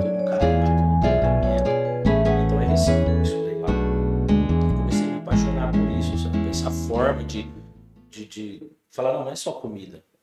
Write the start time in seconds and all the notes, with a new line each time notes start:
Already playing: F#3 D4 A4 C#5 G#5
0.01 D5
0.19 C#5
0.40 E2 E3 F4 G#4 D5 F5
0.62 G#5
1.02 B1 F4 G#4 D5 E5
1.22 B1 B2 G#5
1.43 B1 C#5
1.65 F4 G#4 D5
1.85 B4
2.05 A1 A3 C#4 G#4 B4 E5
2.25 C#4 G#4 B4 F#5
2.66 E2 E5
2.86 E2 E3 C#4 G#4 B4 C#5
3.06 E2 A4
3.29 A4
3.48 G#4
3.67 B1 B2 A3 D4 F#4
4.28 D2 G#3 D4
4.49 E2 E3
4.70 B1
4.90 G#3 D4 F4
5.31 A1 A2 G#3 C#4 E4
5.73 G#3 C#4 E4
5.92 E2
6.12 E2 E3
6.33 G#3 C#4 E4
6.53 E2
6.94 D2 D3 A3 B3 F4
7.35 A3 B3 F4
7.55 A1
7.75 A1 A2
7.96 A3 B3 F4
8.15 A1